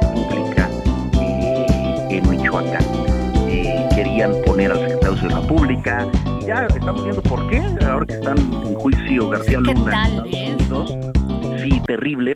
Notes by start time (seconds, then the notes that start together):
Already playing: B2 C3 G3
0.02 A1 A4 D5 A5, muted clean electric guitar stroke, kick, closed hi-hat, tambourine
0.16 C4 E4 A4, closed hi-hat, tambourine
0.30 A2 C4 E4 G4 C5, closed hi-hat
0.43 muted clean electric guitar stroke, snare, closed hi-hat
0.58 A#1, kick, snare, tambourine
0.72 muted clean electric guitar stroke, tambourine
0.85 B1 C4 E4 G4, kick, open hi-hat, tambourine
0.99 muted clean electric guitar stroke, closed hi-hat, tambourine
1.13 C2 B3 E4 G4 E5 G5, kick, closed hi-hat, tambourine
1.26 muted clean electric guitar stroke, closed hi-hat, tambourine
1.41 C3 E5, muted clean electric guitar stroke, closed hi-hat, tambourine
1.55 B3 E4 G4, closed hi-hat
1.68 C2, muted clean electric guitar stroke, kick, snare, tambourine
1.84 B3 E4 G4
1.96 C3, muted clean electric guitar stroke, closed hi-hat
2.10 muted clean electric guitar stroke, closed hi-hat, tambourine
2.24 C2 D5, muted clean electric guitar stroke, kick, closed hi-hat, tambourine
2.38 B3 E4 G4, tambourine
2.52 C3 B3 E4 G4, closed hi-hat
2.66 muted clean electric guitar stroke, snare, closed hi-hat
2.80 A#1 C5, muted clean electric guitar stroke, kick, snare, tambourine
2.93 B3 E4 G4, closed hi-hat, tambourine
3.07 B1, kick, open hi-hat, tambourine
3.21 muted clean electric guitar stroke, closed hi-hat, tambourine
3.34 C2 B3 E4 A4, kick, closed hi-hat, tambourine
3.49 muted clean electric guitar stroke, closed hi-hat, tambourine
3.62 C3 E5, muted clean electric guitar stroke, closed hi-hat, tambourine
3.77 B3 E4 A4, closed hi-hat
3.90 C2, muted clean electric guitar stroke, kick, snare, tambourine
4.04 B3 E4 G4, closed hi-hat
4.18 C3 B4, muted clean electric guitar stroke, closed hi-hat
4.32 muted clean electric guitar stroke, closed hi-hat
4.46 C2, muted clean electric guitar stroke, kick, closed hi-hat, tambourine
4.60 B3 E4 A4, closed hi-hat, tambourine
4.74 C3 B3 E4 G4, closed hi-hat
4.88 muted clean electric guitar stroke, closed hi-hat, tambourine
5.01 F1 F#4 F#5, muted clean electric guitar stroke, kick, high tom, tambourine
5.15 muted clean electric guitar stroke, mid tom, tambourine
5.29 F#1 B3 E4 G4, mid tom, tambourine
5.42 muted clean electric guitar stroke, floor tom, tambourine
5.57 G1 B3 D4 F#4, kick, closed hi-hat
5.71 muted clean electric guitar stroke
5.86 G2, muted clean electric guitar stroke, closed hi-hat
5.99 B3 D4 F#4, closed hi-hat
6.12 G1, muted clean electric guitar stroke, kick, snare, closed hi-hat
6.26 B3 D4 F#4, closed hi-hat
6.40 G2, muted clean electric guitar stroke, closed hi-hat
6.53 muted clean electric guitar stroke, closed hi-hat
6.67 G1, muted clean electric guitar stroke, kick, closed hi-hat
6.82 B3 D4 F#4
6.95 G2 B3 D4 F#4, closed hi-hat
7.10 muted clean electric guitar stroke, snare, closed hi-hat
7.23 G1, muted clean electric guitar stroke, kick, snare, closed hi-hat
7.36 B3 D4 F#4
7.52 G#1, muted clean electric guitar stroke, kick, open hi-hat
7.66 muted clean electric guitar stroke, closed hi-hat
7.80 A1 A3 C#4 A4, kick, closed hi-hat
7.94 muted clean electric guitar stroke
8.09 A2, muted clean electric guitar stroke, closed hi-hat
8.22 A3 C#4 A4, closed hi-hat
8.37 A1, muted clean electric guitar stroke, kick, snare, closed hi-hat
8.52 A3 C#4 G4
8.64 A2, muted clean electric guitar stroke, closed hi-hat
8.80 muted clean electric guitar stroke, closed hi-hat
8.92 A1, muted clean electric guitar stroke, kick, closed hi-hat
9.07 A3 C#4 A4
9.21 A2 A3 C#4 G4, closed hi-hat
9.35 muted clean electric guitar stroke, snare, closed hi-hat
9.48 B1, kick, snare, closed hi-hat
9.64 muted clean electric guitar stroke
9.75 C2 A#3 E4 G4, kick, open hi-hat
9.90 muted clean electric guitar stroke, closed hi-hat
10.04 A#3 E4 G4, kick, closed hi-hat
10.20 muted clean electric guitar stroke
10.32 C3, muted clean electric guitar stroke, closed hi-hat
10.46 A#3 E4 G4, closed hi-hat
10.59 C2, muted clean electric guitar stroke, kick, snare, closed hi-hat
10.74 A#3 E4 G4
10.87 C3, muted clean electric guitar stroke, closed hi-hat
11.02 muted clean electric guitar stroke, closed hi-hat
11.15 C2, muted clean electric guitar stroke, kick, closed hi-hat
11.29 A#3 E4 G4
11.41 C3 A#3 E4 G4, closed hi-hat
11.55 muted clean electric guitar stroke, snare, closed hi-hat
11.71 D#1, muted clean electric guitar stroke, kick, snare, closed hi-hat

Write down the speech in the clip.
pública eh, en Michoacán. Eh, querían poner al secretario de Seguridad Pública y ya estamos viendo por qué, ahora que están en juicio García Luna en Estados Unidos. Sí, terrible,